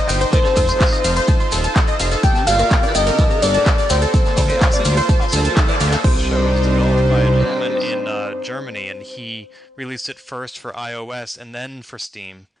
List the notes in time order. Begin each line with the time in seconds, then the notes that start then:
Already playing: G3 A#3 D#4 C5
0.09 G1 G5 G6, closed hi-hat, open hi-hat, ride, maracas
0.21 C5 C6, closed hi-hat, maracas
0.32 F4 A4 C5 A5, kick, closed hi-hat, maracas
0.45 A5 A6, snare, maracas
0.56 F1 A4 A5, kick, closed hi-hat, open hi-hat, ride, maracas
0.68 C5 C6, closed hi-hat, maracas
0.80 F5 F6, kick, snare, clap, closed hi-hat, maracas
0.92 D#5 D#6, maracas
1.04 F1 F5 F6, closed hi-hat, open hi-hat, ride, maracas
1.16 C5 C6, closed hi-hat, maracas
1.27 A5 A6, kick, closed hi-hat, maracas
1.40 C6, maracas
1.52 D#1 A4 A5, open hi-hat, ride, maracas
1.64 A5 A6, closed hi-hat, maracas
1.75 A4 A5, kick, snare, clap, closed hi-hat, maracas
1.87 D#5 D#6, closed hi-hat, maracas
2.00 F1 F5 F6, closed hi-hat, open hi-hat, ride, maracas
2.11 A4 A5, snare, closed hi-hat, maracas
2.23 A#3 G4 A4 A#4 G5 A5, kick, closed hi-hat, maracas
2.35 A5 A6, snare, maracas
2.47 G1 A4 F5 A5, closed hi-hat, open hi-hat, ride, maracas
2.59 A#4 A#5, closed hi-hat, maracas
2.71 G5 G6, kick, snare, clap, closed hi-hat, maracas
2.83 D5 D6, closed hi-hat, maracas
2.95 G1 D#5 G5 G6, closed hi-hat, open hi-hat, ride, maracas
3.06 A#4 A#5, snare, closed hi-hat, maracas
3.19 A5 A6, kick, closed hi-hat, maracas
3.30 A#5 A#6, maracas
3.42 G1 A4 D5 A5, closed hi-hat, open hi-hat, ride, maracas
3.54 A5 A6, closed hi-hat, maracas
3.66 A4 A5, kick, snare, clap, closed hi-hat, maracas
3.78 D5 D6, snare, maracas
3.90 D2 C5 G5 G6, snare, closed hi-hat, open hi-hat, ride, maracas
4.02 A4 A5, closed hi-hat, maracas
4.14 F4 A4 C5 A5, kick, closed hi-hat, maracas
4.26 A5 A6, snare, maracas
4.37 D2 A4 A5, kick, closed hi-hat, open hi-hat, ride, maracas
4.50 C5 C6, closed hi-hat, maracas
4.61 F5 F6, kick, snare, clap, closed hi-hat, maracas
4.73 D5 D6, maracas
4.85 D2 F5 F6, closed hi-hat, open hi-hat, ride, maracas
4.97 C5 C6, closed hi-hat, maracas
5.09 A5 A6, kick, closed hi-hat, maracas
5.21 C6, maracas
5.32 D2 A4 A5, open hi-hat, ride, maracas
5.45 A5 A6, closed hi-hat, maracas
5.56 A4 A5, kick, snare, clap, closed hi-hat, maracas
5.68 D5 D6, closed hi-hat, maracas
5.80 D2 F5 F6, closed hi-hat, open hi-hat, ride, maracas
5.92 A4 A5, snare, closed hi-hat, maracas
6.04 C2 G3 D4 D#4 C5, kick, crash